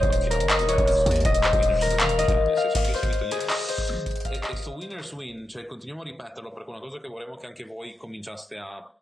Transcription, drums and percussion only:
0.03 kick loud
0.03 closed hi-hat medium
0.13 closed hi-hat medium
0.31 closed hi-hat medium
0.40 closed hi-hat medium
0.50 clap loud
0.50 closed hi-hat medium
0.59 closed hi-hat medium
0.69 closed hi-hat medium
0.78 kick loud
0.78 closed hi-hat medium
0.87 closed hi-hat medium
1.06 kick loud
1.06 closed hi-hat medium
1.11 closed hi-hat medium
1.16 closed hi-hat medium
1.20 closed hi-hat medium
1.25 kick loud
1.25 closed hi-hat medium
1.34 closed hi-hat medium
1.44 clap medium
1.44 closed hi-hat medium
1.53 kick loud
1.53 closed hi-hat soft
1.63 closed hi-hat medium
1.81 open hi-hat medium
1.90 closed hi-hat medium
2.00 clap loud
2.00 closed hi-hat medium
2.09 closed hi-hat medium
2.19 closed hi-hat medium
2.28 kick loud
2.28 closed hi-hat medium
2.75 kick loud
2.75 closed hi-hat medium
2.75 crash medium
2.85 closed hi-hat medium
2.94 closed hi-hat soft
3.03 kick medium
3.03 closed hi-hat soft
3.13 closed hi-hat medium
3.31 closed hi-hat medium
3.40 closed hi-hat medium
3.50 clap loud
3.50 closed hi-hat medium
3.59 closed hi-hat medium
3.69 closed hi-hat medium
3.78 kick medium
3.78 closed hi-hat medium
3.88 closed hi-hat medium
4.06 kick loud
4.06 closed hi-hat medium
4.11 closed hi-hat medium
4.16 closed hi-hat medium
4.20 closed hi-hat medium
4.25 kick loud
4.25 closed hi-hat medium
4.34 closed hi-hat medium
4.44 clap medium
4.44 closed hi-hat soft
4.53 kick medium
4.53 closed hi-hat soft
4.63 closed hi-hat medium
4.81 closed hi-hat medium
4.90 closed hi-hat medium
5.00 clap loud
5.00 closed hi-hat medium
5.09 closed hi-hat medium
5.19 closed hi-hat medium
5.28 kick medium
5.28 closed hi-hat medium
5.37 kick medium
5.37 closed hi-hat medium
5.56 kick medium
5.56 closed hi-hat medium
5.61 closed hi-hat medium
5.66 closed hi-hat medium
5.70 closed hi-hat medium

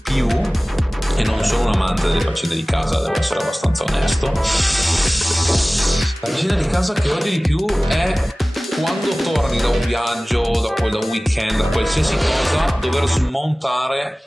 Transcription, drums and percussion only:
0.07 open hi-hat loud
0.30 kick loud
0.30 clap loud
0.30 closed hi-hat medium
0.45 closed hi-hat soft
0.55 kick medium
0.55 open hi-hat loud
0.78 kick loud
0.78 closed hi-hat medium
0.93 closed hi-hat soft
1.02 open hi-hat loud
1.16 closed hi-hat soft
1.26 kick loud
1.26 clap loud
1.26 closed hi-hat medium
1.40 cross-stick medium
1.40 clap soft
1.40 closed hi-hat soft
1.50 cross-stick medium
1.50 open hi-hat loud
1.64 closed hi-hat soft
1.74 kick loud
1.74 closed hi-hat medium
1.88 closed hi-hat medium
1.97 open hi-hat loud
2.21 kick loud
2.21 clap loud
2.21 closed hi-hat medium
2.35 closed hi-hat soft
2.45 open hi-hat loud
2.69 kick loud
2.69 closed hi-hat medium
2.83 closed hi-hat soft
2.93 kick medium
2.93 open hi-hat loud
3.07 closed hi-hat soft
3.16 kick loud
3.16 clap loud
3.16 closed hi-hat medium
3.31 cross-stick medium
3.31 closed hi-hat soft
3.40 cross-stick medium
3.40 open hi-hat loud
3.54 closed hi-hat soft
3.64 kick loud
3.64 closed hi-hat medium
3.78 closed hi-hat medium
3.88 open hi-hat loud
4.11 kick loud
4.11 clap loud
4.11 closed hi-hat medium
4.26 closed hi-hat soft
4.36 kick medium
4.36 open hi-hat loud
4.59 kick loud
4.59 closed hi-hat medium
4.73 closed hi-hat medium
4.83 open hi-hat loud
4.97 closed hi-hat soft
5.07 kick loud
5.07 clap loud
5.07 closed hi-hat medium
5.21 cross-stick medium
5.21 clap soft
5.21 closed hi-hat medium
5.31 cross-stick medium
5.31 open hi-hat loud
5.45 closed hi-hat soft
5.55 kick loud
5.55 closed hi-hat medium
5.69 closed hi-hat medium
5.78 open hi-hat loud
6.02 kick loud
6.02 clap loud
6.02 closed hi-hat medium
6.16 closed hi-hat medium
6.26 open hi-hat loud
6.50 kick loud
6.50 closed hi-hat medium
6.64 closed hi-hat medium
6.74 kick medium
6.74 open hi-hat loud
6.88 closed hi-hat soft
6.97 kick loud
6.97 clap loud
6.97 closed hi-hat medium
7.11 cross-stick medium
7.11 closed hi-hat medium
7.21 cross-stick medium
7.21 open hi-hat loud
7.35 closed hi-hat soft
7.45 kick loud
7.45 closed hi-hat medium
7.59 closed hi-hat medium
7.69 open hi-hat loud
7.83 closed hi-hat soft
7.92 kick loud
7.92 clap loud
7.92 closed hi-hat medium
8.07 closed hi-hat medium
8.17 kick medium
8.17 open hi-hat loud
8.31 closed hi-hat soft
8.40 kick loud
8.40 snare medium
8.40 closed hi-hat medium
8.54 snare medium
8.54 closed hi-hat medium
8.64 open hi-hat loud
8.72 snare medium
8.78 closed hi-hat soft
8.88 snare medium
8.88 clap loud
8.88 closed hi-hat medium
9.02 snare medium
9.02 closed hi-hat medium
9.12 open hi-hat loud
9.20 snare loud
9.26 closed hi-hat soft
9.36 kick loud
9.36 closed hi-hat medium
9.36 crash medium
9.50 closed hi-hat medium
9.59 open hi-hat loud
9.83 kick loud
9.83 clap loud
9.83 closed hi-hat medium
9.97 closed hi-hat medium
10.07 open hi-hat loud
10.31 kick loud
10.31 closed hi-hat medium
10.45 closed hi-hat medium
10.55 kick medium
10.55 open hi-hat loud
10.69 closed hi-hat soft
10.78 kick loud
10.78 clap loud
10.78 closed hi-hat medium
10.93 cross-stick medium
10.93 closed hi-hat medium
11.02 cross-stick medium
11.02 open hi-hat loud
11.16 closed hi-hat soft
11.26 kick loud
11.26 closed hi-hat medium
11.40 closed hi-hat medium
11.50 open hi-hat loud
11.73 kick loud
11.73 clap loud
11.73 closed hi-hat medium
11.88 closed hi-hat medium
11.97 kick medium
11.97 open hi-hat loud
12.21 kick loud
12.21 closed hi-hat medium
12.35 closed hi-hat medium
12.45 open hi-hat loud
12.59 closed hi-hat soft
12.69 kick loud
12.69 clap loud
12.69 closed hi-hat medium
12.83 cross-stick medium
12.83 clap soft
12.83 closed hi-hat medium
12.93 cross-stick medium
12.93 open hi-hat loud
13.07 closed hi-hat soft
13.17 kick loud
13.17 closed hi-hat medium

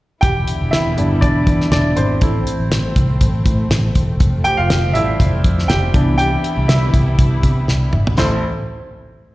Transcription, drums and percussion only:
0.23 kick medium
0.23 closed hi-hat medium
0.48 closed hi-hat medium
0.73 snare loud
0.73 closed hi-hat medium
0.98 closed hi-hat medium
1.22 kick medium
1.22 closed hi-hat medium
1.47 kick medium
1.47 closed hi-hat medium
1.61 snare soft
1.72 snare medium
1.72 closed hi-hat medium
1.97 closed hi-hat medium
2.21 kick medium
2.21 closed hi-hat medium
2.47 closed hi-hat medium
2.72 snare loud
2.72 closed hi-hat medium
2.96 kick medium
2.96 closed hi-hat medium
3.21 kick medium
3.21 closed hi-hat medium
3.46 kick medium
3.46 closed hi-hat medium
3.71 snare medium
3.71 closed hi-hat medium
3.95 kick medium
3.95 closed hi-hat medium
4.20 kick loud
4.20 closed hi-hat medium
4.45 closed hi-hat medium
4.70 snare loud
4.70 closed hi-hat medium
4.95 closed hi-hat medium
5.20 kick medium
5.20 closed hi-hat medium
5.44 kick medium
5.44 closed hi-hat medium
5.59 snare soft
5.70 snare loud
5.70 closed hi-hat medium
5.94 kick medium
5.94 closed hi-hat medium
6.19 closed hi-hat medium
6.44 closed hi-hat medium
6.69 snare loud
6.69 closed hi-hat medium
6.94 kick medium
6.94 closed hi-hat medium
7.19 kick medium
7.19 closed hi-hat medium
7.43 kick medium
7.43 closed hi-hat medium
7.68 snare medium
7.93 mid tom medium
8.07 floor tom medium
8.18 snare medium
8.18 floor tom medium
8.18 splash medium

